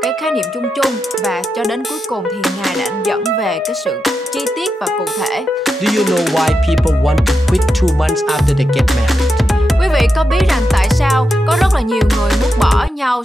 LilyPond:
<<
  \new Staff \with { instrumentName = "Synth keys" } { \time 4/4 \key cis \minor \tempo 4 = 149 e''8 dis''4 cis''8 b'8. a'16 b'8 a'8 | gis'8 a'4 b'8 cis''8. b'16 a'8 gis'8 | e''8 dis''4 cis''8 b'8. a'16 b'8 a'8 | gis'8 a'4 b'8 cis''8. b'16 a'8 gis'8 |
e''8 dis''4 cis''8 b'8. a'16 b'8 a'8 | gis'8 a'4 b'8 cis''8. b'16 a'8 gis'8 | e''8 dis''4 cis''8 b'8. a'16 b'8 a'8 | gis'8 a'4 b'8 cis''8. b'16 a'8 gis'8 | }
  \new Staff \with { instrumentName = "808-style bass" } { \clef bass \time 4/4 \key cis \minor r1 | r1 | r1 | r1 |
cis,8. cis,4 cis,8. cis,8 cis,4 | r8. cis4 cis,4. cis,8. | a,,8. a,,4 a,,8. a,,8 a,4~ | a,8. a,,8 r8 a,,4. a,,8. | }
  \new DrumStaff \with { instrumentName = "Drums" } \drummode { \time 4/4 hh4 hh4 \tuplet 3/2 { <hc hh sn>16 r16 r16 hh16 hh16 hh16 } hh8 hh8 | hh8 hho8 hh4 <hc hh sn>8 <hc sn>16 sn16 hh8 hh8 | hh4 hh4 \tuplet 3/2 { <hc hh sn>16 r16 r16 hh16 hh16 hh16 } hh8 hh8 | hh8 hho8 hh4 <hc hh sn>8 <hc sn>16 sn16 <hh sn>16 <hh sn>16 <hh sn>16 sn16 |
<hh bd>8. bd16 hh8. bd16 \tuplet 3/2 { <hc hh sn>16 r16 r16 <hh bd>16 hh16 hh16 } <hh bd>8 hh8 | hh8 hho16 bd16 hh8. bd16 <hc hh sn>8 <hc sn>16 sn16 hh16 bd16 <hh bd>8 | <hh bd>8. bd16 hh8. bd16 \tuplet 3/2 { <hc hh sn>16 r16 r16 <hh bd>16 hh16 hh16 } <hh bd>8 hh8 | hh8 hho16 bd16 hh8. bd16 <hc hh sn>8 <hc sn>16 sn16 hh16 <hh bd>16 <hh bd>8 | }
>>